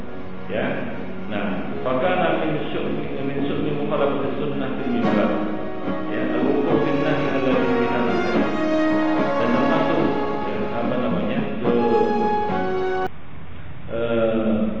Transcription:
Already playing: A#3 F#4
0.06 F#1 F#2 A#4 C#5 F#5
0.34 A#4 C#5 F#5
0.61 A#4 C#5 F#5
0.89 F#1 F#2 A#4 C#5 F#5
1.16 A#4 C#5 F#5
1.44 A#4 C#5 F#5
1.71 C#2 G#3 F4 G#4 C#5 F5, taiko
2.00 G#4 C#5 F5
2.27 G#4 C#5 F5
2.54 C#2 G#4 C#5 F5
2.83 G#4 C#5 F5
3.10 G#4 C#5 F5
3.37 C#2 G#4 C#5 F5, taiko
3.65 G#4 C#5 F5
3.92 G#4 C#5 F5
4.20 C#2 G#4 C#5 F5, taiko
4.49 G#4 C#5 F5
4.76 F4 G#4 C#5 F5
5.03 F#1 F#2 F#3 A#3 C#4 D#4 C#5 D#5 F#5, taiko
5.59 F#1 F#2 A#4, taiko low
5.86 F#1 F#2 C#4, taiko
6.41 F#1 F#2 A#4, taiko low
6.69 F#1 F#2 C#4 C#5, taiko
7.24 F#1 F#2 A#4, taiko low
7.52 F#1 F#2 A#3 C#4 A#4, taiko
8.07 F#1 F#2 F4 A#4 F5, taiko low
8.35 C#2 F3 G#3 C#4 D#4 C#5 D#5 F5, taiko
8.90 C#2 G#4, taiko low
9.17 C#2 C#4 C#5, taiko
9.73 C#2 G#4, taiko low
10.00 C#2 G#3 C#4 G#4, taiko
10.55 C#2 G#4, taiko low
10.83 C#2 C#4, taiko low-mid
11.11 taiko high
11.38 C#2 G#4, taiko low
11.65 F#1 F#2 F#3 A#3 C#4 G#4 C#5 F#5 G#5, taiko
12.21 F#1 F#2 A#4, taiko low
12.48 F#1 F#2 C#4 F#4 F#5, taiko

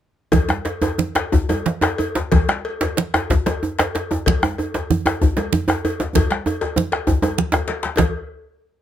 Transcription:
0.32 bombo low, cowbell, djembe slap, djembe tone, high conga, djembe bass, low conga
0.49 bombo rim, djembe slap, djembe tone, high conga
0.65 cowbell, djembe slap
0.82 cowbell, djembe tone
0.83 djembe tone
0.98 djembe tone, low conga
1.15 bombo rim, cowbell, djembe slap
1.32 bombo low, djembe tone, djembe bass
1.49 cowbell, djembe tone, high conga
1.66 djembe slap, low conga
1.81 bombo rim, cowbell, djembe slap, djembe tone
1.98 cowbell, djembe slap, djembe tone
2.15 djembe slap, djembe tone
2.32 bombo low, cowbell, djembe slap, high conga, low conga, djembe bass
2.49 bombo rim, djembe slap, high conga
2.65 cowbell
2.81 cowbell, djembe slap, djembe tone
2.97 djembe slap, low conga
3.14 bombo rim, cowbell, djembe slap, djembe tone
3.30 bombo low, djembe slap, djembe bass
3.46 cowbell, djembe slap, djembe tone, high conga
3.63 djembe slap, djembe tone
3.79 bombo rim, cowbell, djembe slap
3.95 cowbell, djembe slap
4.11 djembe tone
4.26 bombo low, cowbell, djembe slap, high conga, djembe bass, low conga
4.43 bombo rim, djembe slap, high conga, djembe tone
4.58 cowbell, djembe tone
4.74 cowbell, djembe slap, djembe tone
4.90 djembe bass, low conga
5.06 bombo rim, cowbell, djembe slap, djembe tone
5.22 bombo low, djembe tone, djembe bass
5.37 cowbell, djembe slap, djembe tone, high conga
5.53 low conga, djembe bass
5.68 bombo rim, cowbell, djembe slap, djembe tone
5.85 cowbell, djembe tone
6.00 djembe slap, djembe tone
6.15 bombo low, cowbell, djembe tone, djembe bass, low conga
6.30 bombo rim, djembe slap, high conga
6.46 cowbell, djembe tone
6.61 bombo rim, cowbell, djembe tone
6.76 bombo rim, djembe tone, high conga, low conga
6.92 bombo rim, cowbell, djembe slap
7.07 bombo rim, bombo low, djembe slap, djembe tone, high conga, djembe bass
7.22 cowbell, djembe tone, high conga
7.38 bombo rim, djembe bass, low conga
7.52 bombo rim, cowbell, djembe slap, high conga, djembe bass
7.68 cowbell, djembe slap, high conga
7.83 djembe slap, high conga
7.97 bombo low, cowbell, djembe slap, djembe bass, low conga

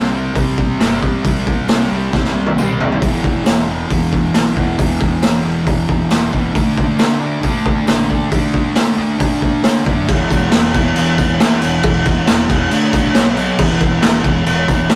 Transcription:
Already playing: C2 C3 G3 C4
0.12 C4
0.17 G3
0.35 C2 C3 G3, kick, open hi-hat
0.39 C4
0.58 kick
0.78 G1 C3 G3, snare, open hi-hat, tambourine
0.84 C4
1.02 C3 C4, kick
1.07 G3
1.23 C2 C3 G3, kick, open hi-hat
1.27 C4
1.47 kick
1.68 C2 C3 G3, snare, open hi-hat, tambourine
1.72 C4
1.91 C2 C4
1.95 G3
2.13 C2 C3 G3, kick, snare
2.17 C4
2.25 snare
2.34 C2
2.46 high tom
2.56 C2 C3 G3, mid tom, tambourine
2.62 C4
2.78 C2 C4, floor tom
2.85 G3
2.92 floor tom
3.02 E1 E2 B2, kick, open hi-hat
3.07 E3
3.24 E1, kick
3.45 E1 E2 B2, snare, open hi-hat, tambourine
3.50 E3
3.68 E3
3.73 B2
3.89 E1 E2 B2, kick, open hi-hat
3.93 E3
4.13 kick
4.33 B1 E2 B2, snare, open hi-hat, tambourine
4.38 E3
4.56 E2 E3, kick
4.60 B2
4.78 E1 E2 B2, kick, open hi-hat
4.82 E3
5.01 kick
5.22 E1 E2 B2, snare, open hi-hat, tambourine
5.27 E3
5.44 E1 E3
5.49 B2
5.65 E1 E2 B2, kick, open hi-hat
5.70 E3
5.89 E1, kick
6.09 E1 E2 B2, snare, open hi-hat, tambourine
6.14 E3
6.32 E1 E3, kick
6.37 B2
6.53 D2 D3 A3, kick, open hi-hat
6.58 D4
6.78 D2, kick
6.98 D2 D3 A3, snare, open hi-hat, tambourine
7.03 D4
7.20 D4
7.25 A3
7.42 D2 D3 A3, kick, open hi-hat
7.47 D4
7.66 kick
7.86 A1 D3 A3, snare, open hi-hat, tambourine
7.91 D4
8.09 D3 D4, kick
8.14 A3
8.31 D2 D3 A3, kick, open hi-hat
8.35 D4
8.54 kick
8.75 D2 D3 A3, snare, open hi-hat, tambourine
8.79 D4
8.97 D2 D4
9.02 A3
9.19 D2 D3 A3, kick, open hi-hat
9.24 D4
9.42 D2, kick
9.63 D2 D3 A3, snare, open hi-hat, tambourine
9.68 D4
9.85 F#2 D4, kick
9.90 A3
10.08 E1 E2 B2 E3, kick, crash
10.30 E1, kick, tambourine, crash
10.52 E1 E2 B2 E3, snare, tambourine, crash
10.74 E1 E2 B2 E3, kick, crash
10.96 E1 E2 B2 E3, tambourine, crash
11.18 E1, kick, tambourine, crash
11.40 D2 E2 B2 E3, snare, tambourine, crash
11.61 E1 E2 B2 E3, tambourine, crash
11.83 E1 E2 B2 E3, kick, crash
12.05 kick, crash
12.26 E1 E2 B2 E3, snare, tambourine, crash
12.49 E1 E2 B2 E3, kick, crash
12.71 D2 D3 A3 D4, tambourine, crash
12.93 C2, kick, tambourine, crash
13.15 B1 B2 F#3 B3, snare, tambourine, crash
13.37 B2 F#3 B3, tambourine, crash
13.58 E1 E2 B2 E3, kick, crash
13.81 E1, kick, crash
14.02 E1 E2 B2 E3, snare, tambourine, crash
14.24 E1 E2 B2 E3, kick, crash
14.46 E1 E2 B2 E3, tambourine, crash
14.68 E1, kick, tambourine, crash
14.90 D2 E2 B2 E3, snare, tambourine, crash

